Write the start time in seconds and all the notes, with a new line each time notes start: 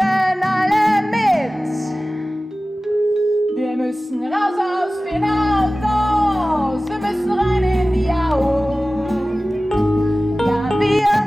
0.54 D#4
1.20 C4
1.53 D#4
1.86 D#4
2.51 G4
2.84 G#4
3.16 G#4
3.49 D#4
4.13 D#4
4.45 F4
4.78 G4
5.10 B1 D#4
5.76 B3
6.08 D#4
6.41 D#4
7.07 F4
7.39 B1 F#4
7.72 F#4
8.06 D#4
8.72 D#4
9.06 F4
9.40 F#4
9.71 G#1 D#4 G#4
10.39 C4 A#4
10.71 D#4 G#4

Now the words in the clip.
alle mit. Wir müssen raus aus den Autos, wir müssen rein in die Au. Ja, wir